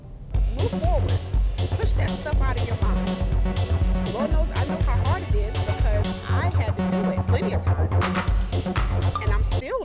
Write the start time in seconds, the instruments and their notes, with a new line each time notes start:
0.34 acid bass F#2, string section C#4, kick, ride
0.54 string section F#4
0.59 acid bass F#2, string section B4, snare, open hi-hat, ride
0.73 acid bass F#3
0.84 acid bass A2, kick, snare, ride
0.97 acid bass F#2, snare
1.09 acid bass F#2, open hi-hat, ride
1.29 string section E5
1.33 acid bass F#2, kick, ride
1.58 acid bass F#2, open hi-hat, ride
1.72 acid bass F#2, snare
1.82 acid bass F#2, kick, snare, ride
1.96 acid bass F#2
2.08 acid bass F#3, open hi-hat, ride
2.21 ride
2.32 acid bass F#2, kick, ride
2.46 acid bass F#2
2.57 acid bass F#2, snare, open hi-hat, ride
2.71 acid bass F#2
2.82 acid bass F#3, kick, snare, ride
2.96 acid bass F#3, snare
3.07 acid bass F#3, open hi-hat, ride
3.20 acid bass F#2, kick
3.32 acid bass F#2, kick, ride
3.45 acid bass F#3
3.56 acid bass F#2, open hi-hat, ride
3.70 acid bass E2
3.81 acid bass F#3, kick, snare, ride
3.95 acid bass F#3
4.06 acid bass F#2, open hi-hat, ride
4.20 acid bass A3
4.31 acid bass F#2, kick, ride
4.56 acid bass F#2, snare, open hi-hat, ride
4.65 string section A4
4.69 acid bass F#3
4.80 acid bass A2, kick, snare, ride
4.94 acid bass F#2, snare
5.05 acid bass F#2, open hi-hat, ride
5.22 string section F#5
5.30 acid bass F#2, kick, ride
5.55 acid bass F#2, snare, open hi-hat, ride
5.68 acid bass F#2, snare, ride
5.79 acid bass F#2, kick, snare, ride
5.93 acid bass F#2
6.04 acid bass F#3, open hi-hat, ride
6.18 ride
6.29 acid bass F#2
6.43 acid bass F#2
6.54 acid bass F#2
6.68 acid bass F#2
6.79 acid bass F#3
6.92 acid bass F#3
7.04 acid bass F#3
7.17 acid bass F#2
7.28 acid bass F#2
7.42 acid bass F#3
7.53 acid bass E2
7.67 acid bass F#2
7.78 acid bass E2
7.92 acid bass F#2
8.03 acid bass F#3, clap
8.16 acid bass F#3, clap
8.28 acid bass F#2, kick, closed hi-hat, ride
8.41 closed hi-hat
8.52 acid bass F#2, snare, open hi-hat, ride
8.66 acid bass F#3, closed hi-hat
8.77 acid bass A2, kick, snare, clap, closed hi-hat, ride
8.90 acid bass F#2, snare
9.02 acid bass F#2, open hi-hat, ride
9.15 closed hi-hat, high woodblock
9.27 acid bass F#2, kick, closed hi-hat, ride
9.40 kick
9.51 acid bass F#2, open hi-hat, ride